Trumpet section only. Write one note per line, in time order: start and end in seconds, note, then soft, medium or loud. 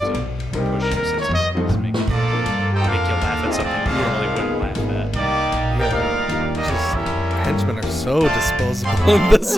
2.10 2.68 A#3 medium
2.10 2.68 F4 medium
2.10 2.68 A4 medium
2.10 2.68 D5 loud
2.74 2.86 D#4 medium
2.74 2.86 A4 medium
2.74 2.86 C5 loud
2.74 2.86 G5 loud
2.87 3.49 D4 medium
2.87 3.48 A4 medium
2.87 3.49 A#4 medium
2.87 3.49 F5 loud
3.49 3.61 C4 medium
3.49 3.62 F4 medium
3.49 3.62 A4 medium
3.49 3.62 D#5 medium
3.63 3.85 C4 medium
3.63 3.85 F4 medium
3.63 3.85 G#4 medium
3.63 3.85 D5 loud
3.87 4.38 D4 medium
3.87 4.63 G#4 medium
3.87 4.38 C5 medium
3.87 4.63 F5 medium
5.15 5.74 A#3 loud
5.15 5.74 D#4 loud
5.15 5.74 G4 loud
5.15 5.74 D5 loud
5.78 5.90 D#4 loud
5.78 5.90 A#4 loud
5.78 5.91 D5 medium
5.78 5.91 G5 loud
5.92 6.50 D#4 medium
5.92 6.50 A#4 medium
5.92 6.51 D5 medium
5.92 6.51 F5 loud
6.55 6.68 A#3 medium
6.55 6.68 D4 medium
6.55 6.68 G4 medium
6.55 6.68 D#5 medium
6.69 6.94 A#3 medium
6.69 6.93 E4 medium
6.69 6.94 G4 medium
6.69 6.94 C#5 loud
6.95 7.70 C#4 medium
6.95 7.70 G4 medium
6.95 7.70 A#4 medium
6.95 7.70 E5 medium
8.22 8.57 F4 loud
8.22 8.57 C5 medium
8.22 8.57 D5 loud
8.22 8.57 A5 loud
8.86 8.91 A4 medium
8.86 8.92 D5 medium
8.86 8.92 F5 medium
8.86 8.91 C6 loud
8.99 9.32 A4 medium
8.99 9.32 D5 medium
8.99 9.32 F5 medium
8.99 9.32 C6 loud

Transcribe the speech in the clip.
to you know push your sensibilities, make it make you laugh at something you normally wouldn't laugh at. Yeah, like just henchmen are so disposable in this